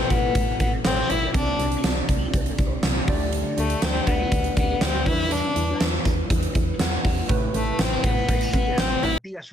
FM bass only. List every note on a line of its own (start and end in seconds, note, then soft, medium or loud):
0.10 0.28 A1 loud
0.35 0.53 A1 loud
0.60 0.78 A1 loud
0.85 1.03 A1 loud
1.10 1.27 A1 loud
1.34 1.52 C2 loud
1.59 1.77 C2 loud
1.84 2.02 C2 loud
2.09 2.27 C2 medium
2.34 2.51 C2 loud
2.59 2.76 C2 loud
2.83 3.01 C2 loud
3.08 3.44 D2 loud
3.58 3.75 D2 medium
3.82 4.00 D2 loud
4.07 4.25 D2 medium
4.32 4.50 D2 loud
4.57 4.75 D2 loud
4.81 5.08 D2 loud
5.06 5.42 E2 loud
5.56 5.74 E2 medium
5.81 5.99 E2 medium
6.05 6.23 E2 loud
6.30 6.48 E2 medium
6.55 6.73 E2 loud
6.80 6.98 E2 loud
7.05 7.23 E2 loud
7.29 7.47 A1 loud
7.54 7.72 A1 loud
7.79 7.97 A1 loud
8.04 8.22 A1 loud
8.29 8.46 A1 medium
8.54 8.71 A1 loud
8.78 8.96 A1 loud
9.03 9.18 A1 loud